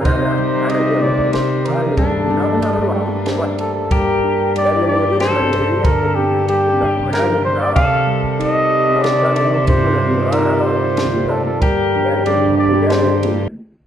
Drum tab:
RD |x-x-xx|x-x-xx|x-x-xx|x-x-x-|
SD |----o-|----o-|----o-|----o-|
BD |o-----|o-----|o-----|o-----|

RD |x-x-xx|x-x-x-|x-x-xx|
SD |----o-|----o-|----o-|
BD |o-----|o-----|o-----|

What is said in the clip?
على على جبل. هذه النار نار الوحي الوحي. لأن اللي يضيع بالليل يهتدي بالنار ومن عاده العرب انهم كانوا يوقدون النيران على رؤوس الجبال لأجل هداية